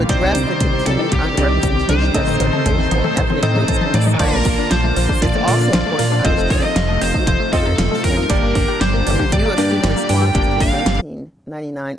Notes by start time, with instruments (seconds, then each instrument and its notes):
Already playing: supersaw synth G3
0.09 analog synth bass C2, supersaw synth C3 D#3 G4 D5, synth arpeggio sound G3, electric grand piano C4 D#4 G4 D5, lead electric guitar C5, kick, closed hi-hat, mid tom
0.22 analog synth bass C2, synth arpeggio sound C4
0.35 analog synth bass C2, synth arpeggio sound D4, closed hi-hat, mid tom
0.47 synth arpeggio sound D#4
0.60 analog synth bass C2, synth arpeggio sound G3, kick, closed hi-hat, mid tom
0.73 synth arpeggio sound C4
0.86 analog synth bass C2, synth arpeggio sound D4, lead electric guitar A4, closed hi-hat, mid tom
0.99 synth arpeggio sound D#4
1.12 analog synth bass C2, synth arpeggio sound G3, lead electric guitar G4, kick, closed hi-hat, mid tom
1.25 synth arpeggio sound C4
1.37 analog synth bass C2, electric grand piano C4 D#4 G4 D5, synth arpeggio sound D4, closed hi-hat, mid tom
1.50 synth arpeggio sound D#4
1.63 analog synth bass C2, synth arpeggio sound G3, kick, closed hi-hat, mid tom
1.76 synth arpeggio sound C4
1.89 analog synth bass C2, synth arpeggio sound D4, lead electric guitar C5, closed hi-hat, mid tom
2.02 synth arpeggio sound D#4
2.14 analog synth bass A1, synth arpeggio sound A3, supersaw synth A3 D#4 A4, electric grand piano C4 D#4 A4 D#5, kick, closed hi-hat, mid tom
2.27 analog synth bass A1, synth arpeggio sound C4, mid tom
2.40 analog synth bass A1, synth arpeggio sound D#4, closed hi-hat, mid tom
2.53 synth arpeggio sound A4, mid tom
2.66 analog synth bass A1, synth arpeggio sound A3, kick, closed hi-hat, mid tom
2.79 synth arpeggio sound C4, mid tom
2.91 analog synth bass A1, synth arpeggio sound D#4, closed hi-hat, mid tom
3.04 synth arpeggio sound A4, mid tom
3.17 analog synth bass A1, synth arpeggio sound A3, kick, closed hi-hat, mid tom
3.30 synth arpeggio sound C4, mid tom
3.43 analog synth bass A2, synth arpeggio sound C4, electric grand piano C4 D#4 A4 D#5, lead electric guitar C5, closed hi-hat, mid tom
3.55 synth arpeggio sound D#4, mid tom
3.68 analog synth bass A1, synth arpeggio sound A5, kick, closed hi-hat, mid tom
3.81 synth arpeggio sound A5, mid tom
3.94 analog synth bass A2, synth arpeggio sound D#4, lead electric guitar D5, closed hi-hat, mid tom
4.07 synth arpeggio sound D#4, mid tom
4.19 analog synth bass A#1, supersaw synth D3 F3 A#3 F4 A5, synth arpeggio sound F3, electric grand piano A#3 F4 D5 A5, lead electric guitar A#4, kick, closed hi-hat, crash
4.32 analog synth bass A#1, synth arpeggio sound A3
4.45 analog synth bass A#1, synth arpeggio sound A#3, kick, open hi-hat
4.58 synth arpeggio sound D4
4.71 analog synth bass A#1, synth arpeggio sound F3, lead electric guitar C5, snare, closed hi-hat
4.84 synth arpeggio sound A3
4.96 analog synth bass A#1, synth arpeggio sound A#3, open hi-hat
5.09 synth arpeggio sound D4, kick
5.22 analog synth bass A#1, synth arpeggio sound F3, lead electric guitar D5, kick, closed hi-hat
5.35 synth arpeggio sound A3
5.48 analog synth bass A#2, synth arpeggio sound A#3, electric grand piano A#3 F4 A4 D5, open hi-hat
5.61 synth arpeggio sound D4
5.73 analog synth bass A#1, synth arpeggio sound F3, lead electric guitar D5, snare, closed hi-hat
5.86 synth arpeggio sound A3
5.99 analog synth bass A#2, synth arpeggio sound A#3, open hi-hat
6.12 synth arpeggio sound D4
6.25 analog synth bass F1, supersaw synth C3 A3 D#4, synth arpeggio sound F3, electric grand piano C4 F4 A4 D#5, lead electric guitar C5, kick, closed hi-hat
6.37 analog synth bass F1, synth arpeggio sound A3
6.50 analog synth bass F1, synth arpeggio sound C4, lead electric guitar D#5, kick, open hi-hat
6.63 synth arpeggio sound D#4
6.76 analog synth bass F1, synth arpeggio sound F3, snare, closed hi-hat
6.89 synth arpeggio sound A3
7.01 analog synth bass F1, synth arpeggio sound C4, lead electric guitar C5, open hi-hat
7.14 synth arpeggio sound D#4, kick
7.27 analog synth bass F1, synth arpeggio sound F3, lead electric guitar C5, kick, closed hi-hat
7.40 synth arpeggio sound A3
7.53 analog synth bass F2, electric grand piano C4 F4 A4 D#5, synth arpeggio sound C4, lead electric guitar A4, kick, mid tom, open hi-hat
7.66 synth arpeggio sound D#4
7.78 analog synth bass F1, synth arpeggio sound F3, snare, closed hi-hat
7.91 synth arpeggio sound A3
8.04 analog synth bass F2, synth arpeggio sound C4, lead electric guitar A#4, kick, open hi-hat
8.17 synth arpeggio sound D#4
8.30 analog synth bass G1, supersaw synth A#2 D3 G3 D4 G4, synth arpeggio sound G3, electric grand piano A#3 D4 G4 D5, kick, closed hi-hat
8.43 analog synth bass G1, synth arpeggio sound A#3
8.55 analog synth bass G1, synth arpeggio sound D4, kick, open hi-hat
8.68 synth arpeggio sound G4
8.81 analog synth bass G1, synth arpeggio sound G3, lead electric guitar C5, snare, closed hi-hat
8.94 synth arpeggio sound A#3
9.07 analog synth bass G1, synth arpeggio sound D4, open hi-hat
9.19 synth arpeggio sound G4, kick
9.32 analog synth bass G1, synth arpeggio sound G3, lead electric guitar D5, kick, closed hi-hat
9.45 synth arpeggio sound A#3
9.58 analog synth bass G2, electric grand piano A#3 D4 G4 D5, synth arpeggio sound D4, lead electric guitar D5, open hi-hat
9.71 synth arpeggio sound G4
9.83 analog synth bass G1, synth arpeggio sound G3, snare, closed hi-hat
9.96 synth arpeggio sound A#3
10.09 analog synth bass G2, synth arpeggio sound D4, lead electric guitar G5, open hi-hat
10.22 synth arpeggio sound G4
10.35 analog synth bass G1, synth arpeggio sound G3, electric grand piano A#3 D4 G4 D5, supersaw synth C4, lead electric guitar G5, kick, closed hi-hat
10.48 analog synth bass G1, synth arpeggio sound A#3
10.60 analog synth bass G1, synth arpeggio sound D4, lead electric guitar F5, kick, open hi-hat
10.73 synth arpeggio sound G4
10.86 analog synth bass G1, synth arpeggio sound G3, snare, closed hi-hat
10.99 synth arpeggio sound A#3